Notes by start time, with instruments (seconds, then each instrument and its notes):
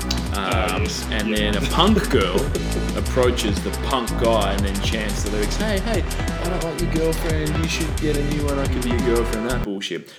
Already playing: synth drone E3 B3 G4
0.01 fm bass B1, closed hi-hat, ride, shaker
0.09 snare
0.17 snare, closed hi-hat, ride
0.26 kick, snare, closed hi-hat, shaker
0.34 closed hi-hat, ride, shaker
0.43 snare
0.52 detuned saw bass A1, synth drone C3 A4, kick, closed hi-hat, ride
0.69 closed hi-hat, ride, shaker
0.77 kick
0.85 detuned saw bass C2, snare, closed hi-hat, ride
1.02 cross-stick, closed hi-hat, ride, shaker
1.11 snare
1.19 closed hi-hat, ride
1.36 fm bass A1, closed hi-hat, ride, shaker
1.53 detuned saw bass A1, snare, closed hi-hat, ride
1.62 closed hi-hat, shaker
1.70 snare, closed hi-hat, ride, shaker
1.75 snare, ride
1.78 cross-stick, snare, ride
1.83 snare, ride
1.87 kick, closed hi-hat, ride
2.04 detuned saw bass G1, closed hi-hat, ride, shaker
2.13 kick
2.21 snare, closed hi-hat, ride
2.38 open hi-hat, ride, shaker
2.47 kick
2.55 fm bass A1, closed hi-hat, open hi-hat
2.72 closed hi-hat, ride, shaker
2.89 snare, closed hi-hat, ride
2.97 kick, snare, closed hi-hat, shaker
3.06 detuned saw bass B1, closed hi-hat, ride, shaker
3.15 snare
3.23 detuned saw bass A1, synth drone G4, kick, closed hi-hat, ride
3.40 closed hi-hat, ride, shaker
3.48 kick
3.56 detuned saw bass C2, snare, closed hi-hat, ride
3.73 cross-stick, closed hi-hat, ride, shaker
3.81 snare
3.90 closed hi-hat, ride
4.08 fm bass A1, closed hi-hat, ride, shaker
4.25 detuned saw bass A1, snare, closed hi-hat, ride
4.33 closed hi-hat, shaker
4.41 closed hi-hat, ride, shaker
4.50 cross-stick, snare
4.58 kick, closed hi-hat, ride
4.67 shaker
4.74 detuned saw bass G1, closed hi-hat, ride, shaker
4.84 kick
4.92 snare, closed hi-hat, ride
5.01 closed hi-hat
5.09 open hi-hat, ride, shaker
5.18 kick
5.26 detuned saw bass E1, closed hi-hat, open hi-hat
5.42 snare, closed hi-hat, ride, shaker
5.51 snare, closed hi-hat, ride
5.60 snare, closed hi-hat, ride
5.69 kick, snare, closed hi-hat, shaker
5.77 closed hi-hat, ride, shaker
5.86 snare
5.94 detuned saw bass E1, synth drone E3 B3, kick, closed hi-hat, ride
6.11 closed hi-hat, ride, shaker
6.19 synth stab E3 B3 E4, kick
6.27 detuned saw bass G1, snare, closed hi-hat, ride
6.45 cross-stick, closed hi-hat, ride, shaker
6.53 snare
6.61 closed hi-hat, ride
6.79 fm bass E1, closed hi-hat, ride, shaker
6.96 detuned saw bass E1, snare, closed hi-hat, ride
7.04 closed hi-hat, shaker
7.12 snare, closed hi-hat, ride, shaker
7.17 snare, ride
7.21 cross-stick, snare, ride
7.26 snare, ride
7.29 kick, closed hi-hat, ride
7.47 detuned saw bass B1, closed hi-hat, ride, shaker
7.55 synth stab E3 B3 E4, kick
7.63 snare, closed hi-hat, ride
7.81 open hi-hat, ride, shaker
7.89 kick
7.97 fm bass E1, closed hi-hat, open hi-hat
8.14 closed hi-hat, ride, shaker
8.31 snare, closed hi-hat, ride
8.40 kick, snare, closed hi-hat, shaker
8.48 detuned saw bass F#1, closed hi-hat, ride, shaker
8.57 snare
8.65 detuned saw bass E1, synth drone A3, kick, closed hi-hat, ride
8.82 closed hi-hat, ride, shaker
8.91 synth stab E3 B3 E4, kick
8.98 detuned saw bass G1, snare, closed hi-hat, ride
9.16 cross-stick, closed hi-hat, ride, shaker
9.25 snare
9.33 closed hi-hat, ride
9.50 fm bass E1, closed hi-hat, ride, shaker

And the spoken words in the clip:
Um, Ah, yes. And Yep. then a punk girl approaches the punk guy and then chants the lyrics, Hey, hey, I don't like your girlfriend. You should get a new one. I could be Mm-hmm. your girlfriend. That bullshit.